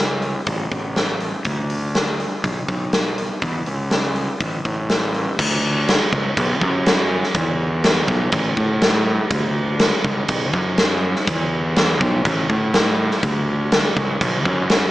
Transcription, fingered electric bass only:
Already playing: C#2
0.47 A1
0.72 A1
1.45 D2
2.44 B1
2.68 B1
3.42 E2
3.67 C#2
4.40 A1
4.65 A1
5.39 D2
6.12 C#2
6.37 B1
6.62 F#2
7.35 E2
8.08 B1
8.33 A1
8.57 A2
9.31 D2
10.04 C#2
10.29 B1
10.54 F#2
11.27 E2
12.01 B1
12.25 A1
12.50 A2
13.23 D2
13.96 C#2
14.21 B1
14.45 F#2

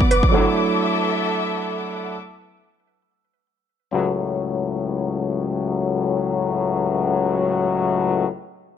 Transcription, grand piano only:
Already playing: F#3 B3 D4 F#4
0.29 F#3 A3
0.35 D4 E4

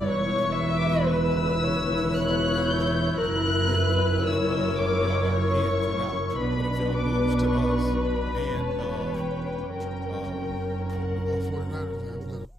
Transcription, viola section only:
0.07 E4 B4
3.19 A#4
6.39 D4 B4
8.56 C#4 C#5
9.74 A#4

